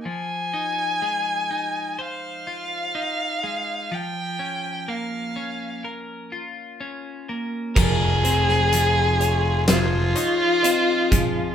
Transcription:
<<
  \new Staff \with { instrumentName = "Violin" } { \time 4/4 \key f \minor \tempo 4 = 62 aes''2 f''2 | g''4 f''4 r2 | aes'2 f'2 | }
  \new Staff \with { instrumentName = "Ambient pad" } { \time 4/4 \key f \minor r1 | r1 | <aes' ees'' f'' c'''>1 | }
  \new Staff \with { instrumentName = "Clean electric guitar" } { \time 4/4 \key f \minor r1 | r1 | bes'8 c''4 des''8 c''8 des''8 ees''8 aes'8 | }
  \new Staff \with { instrumentName = "Clean electric guitar" } { \time 4/4 \key f \minor f8 ees'8 aes8 ees'8 c''8 f'8 ees'8 aes8 | f8 des'8 bes8 des'8 bes'8 f'8 des'8 bes8 | f8 c'8 f4 aes'8 ees'8 c'8 f8 | }
  \new Staff \with { instrumentName = "Picked electric bass" } { \clef bass \time 4/4 \key f \minor r1 | r1 | f,,2 f,,8 r4. | }
  \new DrumStaff \with { instrumentName = "Drums" } \drummode { \time 4/4 r4 r4 r4 r4 | r4 r4 r4 r4 | <cymc bd>8 hh16 sn16 hh8 hh8 <hh sn>8 hh8 hh8 <hh bd>8 | }
>>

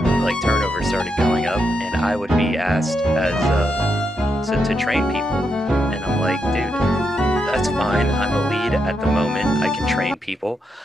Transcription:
<<
  \new Staff \with { instrumentName = "Violin" } { \time 3/4 \key cis \mixolydian \tempo 4 = 160 \tuplet 3/2 { ais''4 cis'''8 } cis'''8 b''8 ais''8 gis''8 | \tuplet 3/2 { fis''4 gis''8 } ais''4. r8 | r4. cis''4 dis''8 | eis''2~ eis''8 r8 |
\key fis \minor fis''2. | gis''2. | a''4 b''4 a''4 | gis''2~ gis''8 r8 |
a''2. | }
  \new Staff \with { instrumentName = "Bandoneon" } { \time 3/4 \key cis \mixolydian r2. | r2. | r2. | r2 gis8. a16~ |
\key fis \minor a8 b8 cis'8 d'8 cis'16 b16 a8 | cis'8 gis8 b8 cis'8 b8. cis'16~ | cis'8 eis'8 fis'8 gis'8 fis'16 d'16 cis'8 | eis'8 b8 cis'8 eis'8 gis8. a16~ |
a8 b8 cis'8 d'8 b8. cis'16 | }
  \new Staff \with { instrumentName = "String section" } { \time 3/4 \key cis \mixolydian <ais cis' fis'>8 r8 <ais cis' fis'>8 r8 <ais cis' fis'>8 r8 | <ais dis' fis'>8 r8 <ais dis' fis'>8 r8 <ais dis' fis'>8 r8 | <b dis' gis'>8 r8 <b dis' gis'>8 r8 <b dis' gis'>8 r8 | <cis' eis' gis'>8 r8 <cis' eis' gis'>8 r8 <cis' eis' gis'>8 r8 |
\key fis \minor <a cis' fis'>8 r8 <a cis' fis'>8 r8 <a cis' fis'>8 r8 | <gis cis' e'>8 r8 <gis cis' e'>8 r8 <gis cis' e'>8 r8 | <a cis' fis'>8 r8 <a cis' fis'>8 r8 <a cis' fis'>8 r8 | <gis cis' eis'>8 r8 <gis cis' eis'>8 r8 <gis cis' eis'>8 r8 |
<a d' fis'>8 r8 <a d' fis'>8 r8 <a d' fis'>8 r8 | }
  \new Staff \with { instrumentName = "Grand piano" } { \clef bass \time 3/4 \key cis \mixolydian <fis, cis fis ais fis'>8 r8 <cis, cis>8 r8 <fis, fis>8 r8 | <dis, dis fis ais fis'>8 r8 <ais,, ais,>8 r8 <dis, dis>8 r8 | <dis, dis gis b gis'>8 r8 <dis, dis>8 r8 <dis, dis>8 r32 ais,,32 b,,32 bis,,32 | <cis, cis eis gis cis' gis'>8 r8 <gis,, gis,>8 r8 <cis, cis>8 r8 |
\key fis \minor <fis, cis fis a fis'>8 r8 <cis, cis fis a fis'>8 r8 <fis, cis fis a fis'>8 r8 | <cis, cis e gis e'>8 r8 <gis,, gis, cis e gis e'>8 r8 <cis, cis e gis e'>8 r8 | <fis, cis fis a fis'>8 r8 <cis, cis fis a fis'>8 r8 <fis, cis fis a fis'>8 r32 ais,,32 b,,32 bis,,32 | <cis, cis eis gis eis'>8 r8 <gis,, gis, cis eis gis eis'>8 r8 <cis, cis eis gis eis'>8 r8 |
<d, d fis a fis'>8 r8 <a,, a, d fis a fis'>8 r8 <d, d fis a fis'>8 r8 | }
  \new Staff \with { instrumentName = "Double bass" } { \clef bass \time 3/4 \key cis \mixolydian fis,,8 r8 cis,8 r8 fis,,8 r8 | dis,8 r8 ais,,8 r8 dis,8 r8 | dis,8 r8 dis,8 r8 dis,8 b,,8 | cis,8 r8 gis,,8 r8 cis,8 r8 |
\key fis \minor fis,,8 r8 cis,8 r8 fis,,8 r8 | cis,8 r8 gis,,8 r8 cis,8 r8 | fis,,8 r8 cis,8 r8 fis,,8 b,,8 | cis,8 r8 gis,,8 r8 cis,8 r8 |
d,8 r8 a,,8 r8 d,8 r8 | }
>>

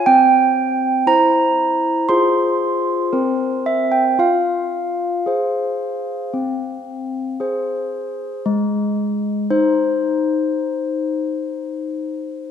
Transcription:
\new Staff \with { instrumentName = "Handbells" } { \time 4/4 \key f \minor \tempo 4 = 58 << { g''4 bes''4 c'''4. e''16 g''16 | f''2.~ f''8 r8 | \key aes \major r1 | } \\ { c'4 <e' c''>4 <f' aes' c''>4 <c' bes' c''>4 | f'4 <aes' c''>4 c'4 <aes' c''>4 | aes4 <ees' c''>2. | } >> }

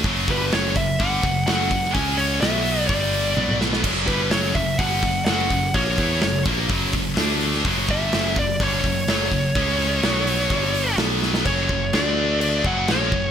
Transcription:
<<
  \new Staff \with { instrumentName = "Lead electric guitar" } { \time 4/4 \tempo 4 = 126 r8 b'8 cis''8 e''8 fis''4 fis''4 | gis''8 cis''8 e''4 d''4. r8 | r8 b'8 cis''8 e''8 fis''4 fis''4 | cis''4. r2 r8 |
r8 e''4 d''8 cis''2~ | cis''2. r4 | cis''4 d''4 d''8 fis''8 cis''4 | }
  \new Staff \with { instrumentName = "Distorted electric guitar" } { \clef bass \time 4/4 <fis, cis fis>8 <g, d g>8 <fis, cis fis>8 <fis, cis>8 <g, d g>8 <fis, cis>8 <fis, cis fis>8 <fis, cis>8 | <cis gis cis'>4 <b, fis b>4 <g, d g>4 <b, fis b>4 | <fis, cis fis>8 <g, d g>8 <fis, cis fis>8 <fis, cis>8 <g, d g>8 <fis, cis>8 <fis, cis fis>8 <fis, cis>8 | <ais, eis ais>8 <e b e'>8 <fis, cis>8 <ais, eis ais>8 <fis, cis fis>8 <fis, cis>8 <d a d'>4 |
<fis, cis fis>8 <g, d g>8 <fis, cis fis>8 <fis, cis>8 <g, d g>8 <fis, cis>8 <fis, cis fis>8 <fis, cis>8 | <cis gis cis'>4 <b, fis b>4 <g, d g>4 <b, fis b>4 | <fis, cis fis>8 <fis, cis>8 <d a d'>4. <fis, cis fis>8 <ais, eis ais>8 <fis, cis>8 | }
  \new Staff \with { instrumentName = "Picked electric bass" } { \clef bass \time 4/4 fis,,8 g,,8 fis,,8 fis,,8 g,,8 fis,,8 fis,,8 fis,,8 | cis,4 b,,4 g,,4 b,,4 | fis,,8 g,,8 fis,,8 fis,,8 g,,8 fis,,8 fis,,8 fis,,8 | ais,,8 e,8 fis,,8 ais,,8 fis,,8 fis,,8 d,4 |
fis,,8 g,,8 fis,,8 fis,,8 g,,8 fis,,8 fis,,8 fis,,8 | cis,4 b,,4 g,,4 b,,4 | fis,,8 fis,,8 d,4. fis,,8 ais,,8 fis,,8 | }
  \new DrumStaff \with { instrumentName = "Drums" } \drummode { \time 4/4 <hho bd>8 <hho bd>8 <hho sn>8 <hho bd>8 <hho bd>8 <hho bd>8 <hho sn>8 <hho bd>16 sn16 | <hho bd>8 hho8 <hho sn>8 hho8 <hho bd>8 hho8 tommh16 toml16 sn16 sn16 | <cymc bd>8 <hho bd>8 <hho sn>8 <hho bd>8 <hho bd>8 <hho bd>8 <hho sn>8 <hho bd>8 | <hho bd>8 <hho bd>8 <hho sn>8 <hho bd>8 <hho bd>8 <hho bd>8 <hho sn>8 hho16 sn16 |
<hho bd>8 <bd sn>8 <hho sn>8 <hho bd>8 <hho bd>8 <hho bd>8 <hho sn>8 <hho bd>8 | <hho bd>8 <hho sn>8 <hho sn>8 hho8 <hho bd>8 hho8 <hho sn>8 sn16 sn16 | <cymc bd>8 bd8 <cymc sn>4 cymc8 bd8 <cymc sn>8 bd8 | }
>>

